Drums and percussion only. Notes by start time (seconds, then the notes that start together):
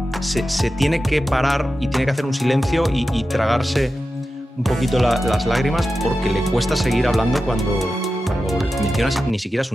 0.14 clap, closed hi-hat
0.37 closed hi-hat
0.59 kick, closed hi-hat
0.82 kick, closed hi-hat
1.05 kick, closed hi-hat
1.27 kick, closed hi-hat
1.50 closed hi-hat
1.95 clap, closed hi-hat
2.18 closed hi-hat
2.40 closed hi-hat
2.63 kick, closed hi-hat
2.85 kick, closed hi-hat
3.08 kick, closed hi-hat
3.31 closed hi-hat
3.76 kick, snare
4.66 kick, closed hi-hat, crash
4.88 closed hi-hat
5.00 kick
5.11 closed hi-hat
5.17 closed hi-hat
5.22 closed hi-hat
5.28 closed hi-hat
5.33 kick, closed hi-hat
5.55 clap, closed hi-hat
5.79 kick, closed hi-hat
5.84 closed hi-hat
5.90 closed hi-hat
5.95 closed hi-hat
6.01 closed hi-hat
6.46 closed hi-hat
6.69 closed hi-hat
6.76 kick, closed hi-hat
6.84 closed hi-hat
6.91 closed hi-hat
7.14 kick, closed hi-hat
7.36 clap, closed hi-hat
7.59 closed hi-hat
7.81 closed hi-hat
8.04 closed hi-hat
8.27 kick, closed hi-hat
8.49 closed hi-hat
8.61 kick
8.72 closed hi-hat
8.77 closed hi-hat
8.83 closed hi-hat
8.89 closed hi-hat
8.94 kick, closed hi-hat
9.16 clap, closed hi-hat